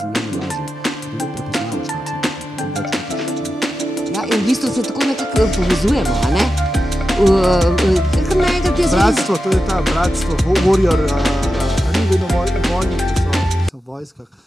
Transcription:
Already playing: analog synth pad D3 D4 C5, synth stab E3 F3 C4 D4 A4
0.00 synth pluck F5
0.16 snare, closed hi-hat
0.31 synth stab F3 C4 D4 E4 A4, closed hi-hat
0.42 snare
0.50 synth pluck A5, closed hi-hat
0.68 closed hi-hat
0.85 snare, closed hi-hat
1.02 closed hi-hat
1.18 synth stab F3 C4 D4 E4 A4, synth pluck G5, closed hi-hat
1.37 closed hi-hat
1.54 synth pluck F5, snare, closed hi-hat
1.70 synth stab F3 C4 D4 E4 A4, closed hi-hat
1.89 synth pluck A5, closed hi-hat
2.06 synth pluck A5, closed hi-hat
2.24 snare, closed hi-hat
2.41 closed hi-hat
2.57 synth stab E3 F3 C4 D4 A4, analog synth pad D5, synth pluck G5, closed hi-hat
2.76 synth pluck F5, closed hi-hat, shaker
2.85 cross-stick
2.93 snare, closed hi-hat
3.09 synth stab F3 C4 D4 E4 A4, synth pluck E5, closed hi-hat, shaker
3.19 snare
3.26 synth stab F3 C4 D4 E4 A4, closed hi-hat
3.37 shaker
3.45 closed hi-hat, shaker
3.62 snare, closed hi-hat
3.78 synth stab F3 C4 D4 E4 A4, closed hi-hat, shaker
3.95 synth stab F3 C4 D4 E4 A4, closed hi-hat
4.06 shaker
4.14 closed hi-hat, shaker
4.23 cross-stick
4.30 synth stab F3 C4 D4 E4 A4, snare, closed hi-hat
4.49 closed hi-hat, shaker
4.65 synth stab F3 C4 D4 E4 A4, closed hi-hat
4.75 shaker
4.82 synth stab F3 C4 D4 E4 A4, closed hi-hat, shaker
4.99 synth stab F3 C4 D4 E4 A4, snare, closed hi-hat
5.17 synth stab F3 C4 D4 E4 A4, synth pluck F5, closed hi-hat, shaker
5.34 sub bass D1, analog synth pad D3 D5 C6, synth stab F3 C4 D4 E4 A4, synth pluck E5, kick, closed hi-hat, crash, ride
5.53 closed hi-hat, ride, shaker
5.62 cross-stick, snare
5.70 synth pluck D5, snare, closed hi-hat, ride
5.86 synth stab F3 C4 D4 E4 A4, kick, closed hi-hat, ride, shaker
5.96 snare
6.05 synth pluck F5, closed hi-hat, open hi-hat
6.14 snare, shaker
6.23 sub bass C2, kick, closed hi-hat, ride, shaker
6.32 sub bass D2, synth pluck G5
6.39 snare, closed hi-hat, ride
6.57 synth pluck F5, closed hi-hat, ride, shaker
6.66 ride
6.73 sub bass D1, synth stab F3 C4 D4 E4 A4, synth pluck G5, kick, closed hi-hat, ride
6.92 closed hi-hat, ride, shaker
7.01 cross-stick
7.09 synth pluck F5, snare, closed hi-hat, ride
7.25 synth stab F3 C4 D4 E4 A4, kick, closed hi-hat, ride, shaker
7.36 snare
7.43 synth pluck E5, closed hi-hat, ride
7.53 shaker
7.61 sub bass D2, kick, closed hi-hat, ride, shaker
7.70 synth pluck D5
7.78 snare, closed hi-hat, ride
7.88 kick
7.96 synth pluck E5, closed hi-hat, ride, shaker
8.05 ride
8.12 sub bass D1, synth stab F3 C4 D4 E4 A4, kick, closed hi-hat, ride
8.31 closed hi-hat, ride, shaker
8.40 synth pluck F5, cross-stick, snare
8.48 snare, closed hi-hat, ride
8.64 synth stab E3 F3 C4 D4 A4, synth pluck D5, kick, closed hi-hat, ride, shaker
8.74 snare
8.83 synth pluck E5, closed hi-hat, open hi-hat
8.92 snare, shaker
9.00 kick, closed hi-hat, ride, shaker
9.11 synth pluck G5
9.17 synth pluck F5, snare, closed hi-hat, ride
9.35 closed hi-hat, ride, shaker
9.44 ride
9.50 sub bass D1, synth stab F3 C4 D4 E4 A4, kick, closed hi-hat, ride
9.69 closed hi-hat, ride, shaker
9.78 cross-stick
9.87 snare, closed hi-hat, ride
10.02 synth stab F3 C4 D4 E4 A4, kick, closed hi-hat, ride, shaker
10.13 snare
10.21 closed hi-hat, ride
10.30 shaker
10.38 sub bass C2, kick, closed hi-hat, ride, shaker
10.56 synth pluck D5, snare, closed hi-hat, ride
10.65 kick, shaker
10.73 sub bass A1, closed hi-hat, ride, shaker
10.83 ride
10.89 sub bass F1, synth stab G3 C4 E4 F4 A4, analog synth pad G4 G5 A5, synth pluck E5, kick, closed hi-hat, ride
11.08 closed hi-hat, ride, shaker
11.17 cross-stick, snare
11.25 synth pluck D5, snare, closed hi-hat, ride
11.41 synth stab G3 C4 E4 F4 A4, kick, closed hi-hat, ride, shaker
11.53 snare
11.60 synth pluck E5, closed hi-hat, open hi-hat
11.69 snare, shaker
11.78 sub bass C2, kick, closed hi-hat, ride, shaker
11.87 sub bass F2
11.95 snare, closed hi-hat, ride
12.12 closed hi-hat, ride, shaker
12.21 ride
12.28 sub bass F1, synth stab G3 C4 F4 G4 A4, synth pluck F5, kick, closed hi-hat, ride
12.47 closed hi-hat, ride, shaker
12.56 cross-stick
12.64 snare, closed hi-hat, ride
12.80 synth stab G3 C4 E4 F4 A4, kick, closed hi-hat, ride, shaker
12.90 snare
12.99 synth pluck G5, closed hi-hat, ride
13.08 shaker
13.16 sub bass F2, kick, closed hi-hat, ride, shaker
13.33 synth pluck A5, snare, closed hi-hat, ride
13.43 kick
13.51 closed hi-hat, ride, shaker
13.60 ride

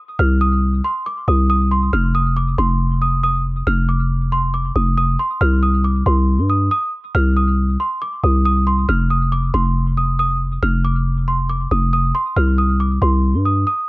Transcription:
0.19 808-style bass C2, celesta F6
0.41 celesta D#6
0.84 celesta C6
1.06 celesta D6
1.28 808-style bass C2, celesta D#6
1.50 celesta D#6
1.71 celesta C6
1.93 808-style bass F1, celesta F6
2.15 celesta D#6
2.37 celesta D6
2.58 808-style bass F1, celesta C6
3.02 celesta D#6
3.24 celesta D#6
3.67 808-style bass F1, celesta F6
3.89 celesta D6
4.32 celesta C6
4.54 celesta D6
4.76 808-style bass F1, celesta D#6
4.98 celesta D#6
5.19 celesta C6
5.41 808-style bass C2, celesta F6
5.63 celesta D#6
5.84 celesta D6
6.06 808-style bass C2, celesta C6
6.39 808-style bass G2
6.50 celesta D#6
6.71 celesta D#6
7.15 808-style bass C2, celesta F6
7.37 celesta D#6
7.80 celesta C6
8.02 celesta D6
8.24 808-style bass C2, celesta D#6
8.45 celesta D#6
8.67 celesta C6
8.89 808-style bass F1, celesta F6
9.10 celesta D#6
9.32 celesta D6
9.54 808-style bass F1, celesta C6
9.97 celesta D#6
10.19 celesta D#6
10.63 808-style bass F1, celesta F6
10.85 celesta D6
11.28 celesta C6
11.50 celesta D6
11.71 808-style bass F1, celesta D#6
11.93 celesta D#6
12.15 celesta C6
12.36 808-style bass C2, celesta F6
12.58 celesta D#6
12.80 celesta D6
13.02 808-style bass C2, celesta C6
13.34 808-style bass G2
13.45 celesta D#6
13.67 celesta D#6

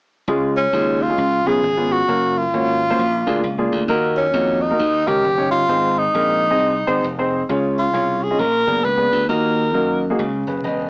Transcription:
0.28 slap bass C#2, grand piano C#3 G#3 C#4 F4 G#4
0.57 tenor saxophone C#4
0.73 slap bass D#2, grand piano G#3 C#4 F4 G#4
1.02 tenor saxophone F4
1.10 grand piano G#3 C#4 F4 G#4
1.18 slap bass C#2, grand piano C#3
1.46 slap bass B1, grand piano B3 C#4 F4 G#4, tenor saxophone G#4
1.63 slap bass G#1
1.77 grand piano B3 C#4 F4 G#4
1.92 tenor saxophone F#4
2.08 slap bass F#1, grand piano A#3 C#4 F#4 A#4
2.38 tenor saxophone F4
2.53 slap bass G#1, grand piano A#3 C#4 F#4 C#5
2.90 grand piano A#3 C#4 F#4 C5
2.99 slap bass A#1, grand piano A#2
3.26 slap bass D2, grand piano A#3 D4 F4 G#4
3.43 slap bass C#2
3.58 grand piano A#3 D4 F4 G#4
3.72 slap bass D2
3.88 slap bass D#2, grand piano D#3 A#3 D#4 F#4 A#4
4.17 tenor saxophone C#4
4.33 slap bass F2, grand piano A#3 D#4 F#4 C#5
4.62 tenor saxophone D#4
4.70 grand piano A#3 D#4 F#4 A#4
4.78 slap bass D#2, grand piano D#3
5.07 slap bass C#2, grand piano C#4 D#4 G4 A#4, tenor saxophone G4
5.24 slap bass F#1
5.38 grand piano C#4 D#4 G4 C#5
5.51 slap bass G1, tenor saxophone F4
5.69 slap bass G#1, grand piano G#2 C4 D#4 G#4 C5
5.98 tenor saxophone D#4
6.14 slap bass A#1, grand piano C4 D#4 G#4 A#4
6.50 grand piano C4 D#4 G#4 D#5
6.59 slap bass C2
6.87 slap bass G#1, grand piano C4 D#4 G#4 C5
7.04 slap bass F1
7.18 grand piano C4 D#4 G#4 C5
7.49 slap bass C#2, grand piano C#3 C#4 F4 G#4 C#5
7.79 tenor saxophone F4
7.93 slap bass C2, grand piano C#4 F4 G#4 C#5
8.23 tenor saxophone G#4
8.31 grand piano C#4 F4 G#4 D#5
8.38 slap bass A#1, grand piano A#2, tenor saxophone A#4
8.66 slap bass F#1, grand piano B3 D4 G#4 A#4
8.84 slap bass C#2, tenor saxophone B4
8.97 grand piano B3 D4 G#4 B4
9.12 slap bass D2
9.29 slap bass D#2, grand piano D#3 A#3 D#4 F#4 A#4, tenor saxophone A#4
9.74 slap bass F#2, grand piano A#3 D#4 F#4 A#4
10.10 grand piano A#3 D#4 F#4 G#4
10.19 slap bass C#2, grand piano C#3
10.47 slap bass F#1, grand piano G#4 B4
10.64 slap bass E1, grand piano B4 D#5

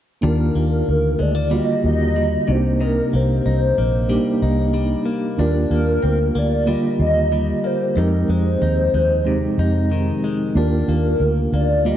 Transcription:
0.21 fingered electric bass D#2, clean electric guitar D#3 D4, reed electric piano A#3 D4 F4 G4
0.25 soft synth lead A#4
0.55 fingered electric bass D#2, clean electric guitar A#3, soft synth lead A#4
0.88 fingered electric bass D2
1.19 fingered electric bass D2, clean electric guitar G#3, soft synth lead D5
1.35 clean electric guitar A#3
1.50 reed electric piano D3 A#3 F4 F#4, clean electric guitar G3, soft synth lead D#5
1.59 reed electric piano G4
1.84 fingered electric bass D#2, soft synth lead D#5
2.16 clean electric guitar G3
2.47 fingered electric bass C2, clean electric guitar C3, reed electric piano A#3 D4 D#4 F#4, soft synth lead C5
2.56 reed electric piano G4
2.81 clean electric guitar C3 D#4, soft synth lead A#4
3.13 fingered electric bass C2, clean electric guitar A#3, soft synth lead C5
3.46 fingered electric bass C2, clean electric guitar D#4
3.78 fingered electric bass A#1, clean electric guitar A#3
4.09 clean electric guitar G3, reed electric piano A#3 D4 D#4 G4
4.42 fingered electric bass C2, clean electric guitar D#4
4.74 clean electric guitar G3
5.06 clean electric guitar A#3
5.37 fingered electric bass D#2, reed electric piano A#3 D4 F4 G4, clean electric guitar D4, soft synth lead A#4
5.70 fingered electric bass D#2, clean electric guitar A#3, soft synth lead A#4
6.03 fingered electric bass D2, clean electric guitar C4
6.35 fingered electric bass D2, clean electric guitar A#3, soft synth lead D5
6.66 reed electric piano D3 A#3 F4 G4, clean electric guitar G3, soft synth lead D#5
7.00 fingered electric bass D#2, soft synth lead D#5
7.32 clean electric guitar G3
7.64 clean electric guitar A#3, soft synth lead C5
7.95 fingered electric bass F2, clean electric guitar F2 D#4, reed electric piano G#3 C4 D#4 G4, soft synth lead A#4
8.29 fingered electric bass F2, clean electric guitar G#3, soft synth lead C5
8.62 fingered electric bass D#2, clean electric guitar D#4
8.94 fingered electric bass D#2, clean electric guitar G#3
9.25 clean electric guitar C3, reed electric piano G#3 C4 D#4 G4
9.58 fingered electric bass F2, clean electric guitar D#4
9.92 clean electric guitar D#3
10.24 clean electric guitar G#3
10.55 fingered electric bass D#2, reed electric piano A#3 D4 F4 G4, clean electric guitar D4, soft synth lead A#4
10.88 fingered electric bass D#2, clean electric guitar A#3
11.20 fingered electric bass D2
11.52 fingered electric bass D2, clean electric guitar A#3, soft synth lead D5
11.85 reed electric piano D3 A#3 F4 G4, clean electric guitar G3, soft synth lead D#5

